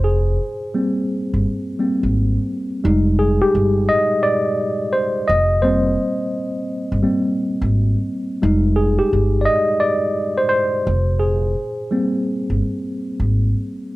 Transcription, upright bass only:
X:1
M:4/4
L:1/16
Q:"Swing 16ths" 1/4=86
K:Ablyd
V:1 name="Upright bass" clef=bass
F,,,2 z4 z G,,, z3 A,,,2 z3 | F,,,3 z G,,,2 z8 F,,,2- | F,,,2 z4 z G,,, z3 A,,,2 z3 | F,,,3 z G,,,2 z8 F,,,2- |
F,,,2 z4 z G,,, z3 A,,,2 z3 |]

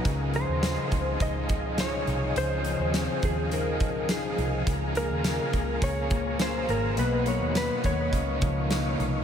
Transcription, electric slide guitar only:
X:1
M:4/4
L:1/16
Q:1/4=104
K:Db
V:1 name="Electric slide guitar"
z2 c6 e4 d4 | c6 A2 B4 A3 z | z2 B6 d4 c2 B2 | _c2 d2 c2 d6 z4 |]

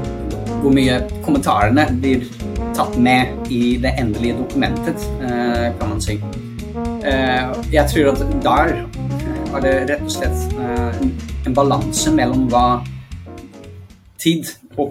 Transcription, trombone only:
X:1
M:4/4
L:1/16
Q:"Swing" 1/4=230
K:Bbm
V:1 name="Trombone"
z4 A,2 B,4 A,6 | A,2 B,2 z12 | z4 A,2 B,4 A,6 | A,2 B,2 z12 |
z4 A,2 B,4 A,6 | A,2 B,2 z12 | z4 A,2 B,4 A,6 | A,2 B,2 z4 B,2 C2 D4 |
E2 F4 z2 C2 D2 E4 | F2 G4 z2 E2 F2 G4 | A2 B4 z8 z2 | z2 D2 E2 E8- E z |
z16 | z16 |]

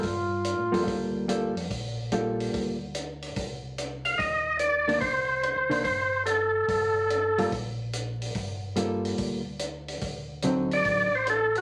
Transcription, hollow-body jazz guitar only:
X:1
M:4/4
L:1/8
Q:"Swing" 1/4=144
K:Gm
V:1 name="Hollow-body jazz guitar"
z3 [G,B,FA]3 [G,B,FA] z | z2 [G,B,FA]3 z3 | z6 z [E,B,D] | z3 [E,B,D] z4 |
z3 [G,B,FA] z4 | z2 [G,B,FA]3 z3 | z2 [D,^F,CE]3 z3 |]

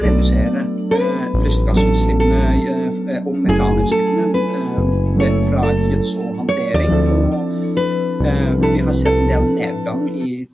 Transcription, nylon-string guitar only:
X:1
M:4/4
L:1/16
Q:"Swing 16ths" 1/4=70
K:Bdor
V:1 name="Nylon-string guitar"
d4 B4 A2 A4 z2 | G2 A2 B4 c2 A4 c d- | d4 B4 A2 A4 z2 |]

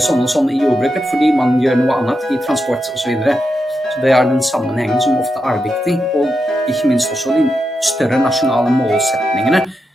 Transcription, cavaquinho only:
X:1
M:6/8
L:1/8
Q:3/8=75
K:E
V:1 name="Cavaquinho"
[FBdf]2 [FBdf] [FBdf]2 [Bdf] | [GBeg]2 [GBeg] [GBeg]2 [Beg] | [cgb]2 [cegb] [cegb]2 [egb] | [FBdf]2 [FBdf] [FBdf]2 [Bdf] |
[EGB]2 [EGBe] [EGBe]2 [GBe] | [K:Em] [EGBe] [GBe] [EGBe] [EGBe] [EGBe] [GBe] |]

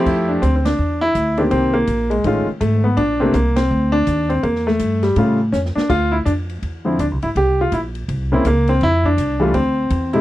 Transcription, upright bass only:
X:1
M:4/4
L:1/8
Q:"Swing" 1/4=164
K:F
V:1 name="Upright bass" clef=bass
F,,2 D,,2 E,,2 D,,2 | C,,2 B,,,2 A,,, z ^G,,,2 | B,,,2 C,,2 D,,2 _E,,2 | E,,2 G,,2 A,,2 F,, z |
D,,2 F,,2 E,,2 (3D,, C,, A,,, | C,,2 B,,,2 C,,2 _D,,2 | F,,2 C,,2 D,,2 E,,2 |]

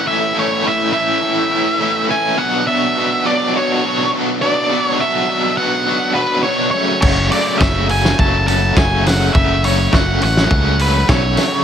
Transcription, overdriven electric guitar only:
X:1
M:4/4
L:1/8
Q:1/4=103
K:F#m
V:1 name="Overdriven electric guitar"
[A,,E,A,CE] [A,,E,A,CE] [A,,E,A,CE] [A,,E,A,CE] [A,,E,A,CE] [A,,E,A,CE] [A,,E,A,CE] [A,,E,A,CE] | [B,,F,B,DF] [B,,F,B,DF] [B,,F,B,DF] [B,,F,B,DF] [B,,F,B,DF] [B,,F,B,DF] [B,,F,B,DF] [B,,F,B,DF] | [B,,F,B,DF] [B,,F,B,DF] [B,,F,B,DF] [B,,F,B,DF] [B,,F,B,DF] [B,,F,B,DF] [B,,F,B,DF] [F,,C,F,A,CF] | [F,,C,F,A,CF] [F,,C,F,A,CF] [F,,C,F,A,CF] [F,,C,F,A,CF] [F,,C,F,A,CF] [F,,C,F,A,CF] [F,,C,F,A,CF] [F,,C,F,A,CF] |
[F,,C,F,A,CF] [F,,C,F,A,CF] [F,,C,F,A,CF] [F,,C,F,A,CF] [F,,C,F,A,CF] [F,,C,F,A,CF] [F,,C,F,A,CF] [F,,C,F,A,CF] |]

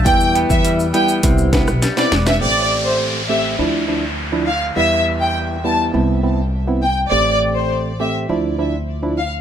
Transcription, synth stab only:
X:1
M:4/4
L:1/16
Q:1/4=102
K:Am
V:1 name="Synth stab"
[G,B,E]6 [G,B,E]2 [B,CE]2 [B,CE] z2 [B,CE] z2 | [A,CG]6 [A,CG]2 [F,DE]2 [F,DE] z2 [F,DE] z2 | [G,B,E]6 [G,B,E]2 [B,CE]2 [B,CE] z2 [B,CE] z2 | [A,CG]6 [A,CG]2 [F,DE]2 [F,DE] z2 [F,DE] z2 |]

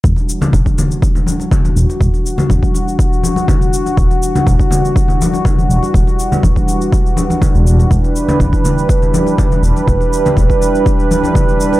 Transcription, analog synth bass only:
X:1
M:4/4
L:1/16
Q:1/4=122
K:Em
V:1 name="Analog synth bass" clef=bass
E,,, z3 E,,, z8 z E,,, z | E,,, z3 E,,, z8 z3 | E,,, z3 E,,, z8 z E,,, z | E,,, z3 E,,, z8 E,,,2 z |
E,,, z3 E,,, z8 z E,,, z | E,,, z3 E,,, z8 z3 |]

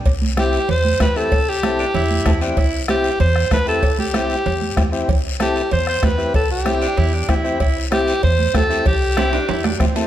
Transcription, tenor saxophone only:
X:1
M:4/4
L:1/16
Q:1/4=191
K:C
V:1 name="Tenor saxophone"
z16 | z6 D2 E6 D2 | E3 z12 z | z16 |
z16 | z6 D2 E2 D2 E4 | E3 z12 z | z4 E2 D2 E2 D2 C4 |]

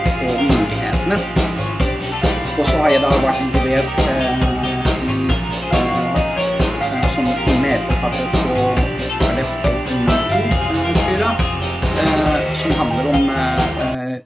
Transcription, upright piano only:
X:1
M:4/4
L:1/8
Q:1/4=138
K:Cphr
V:1 name="Upright piano"
f6- f z | z2 f2 =e =d2 g- | g6- g z | z2 f2 e d2 f- |
f6- f z | z2 =e2 =d2 e f- | f6 z2 | e3 g f3 e |]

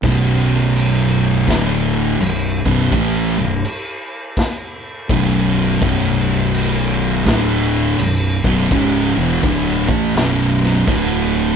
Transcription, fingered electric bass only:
X:1
M:4/4
L:1/8
Q:"Swing" 1/4=83
K:Bm
V:1 name="Fingered electric bass" clef=bass
B,,,,4 D,,,2 B,,,, B,,,, | A,,, B,,,, z4 B,,,,2 | B,,,,4 D,,,2 B,,,, B,,,, | C,,, E,,, D,,, A,,, B,,,,2 D,,,2 |]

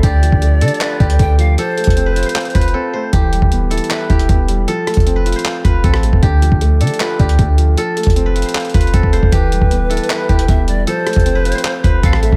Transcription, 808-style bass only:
X:1
M:4/4
L:1/16
Q:1/4=155
K:Flyd
V:1 name="808-style bass" clef=bass
D,,3 D,,3 D, z3 D,,2 D,,4 | z3 F,,,4 z3 F,,,2 z4 | E,,,3 E,,,2 D,,,2 z3 E,,,2 E,,,4 | z3 F,,,4 z3 F,,,2 A,,,3 F,,, |
D,,3 D,,3 D, z3 D,,2 D,,4 | z3 F,,,4 z3 F,,,2 F,,,3 F,,, | E,,,3 E,,,2 D,,,2 z3 E,,,2 E,,,4 | z3 F,,,4 z3 F,,,2 A,,,3 F,,, |]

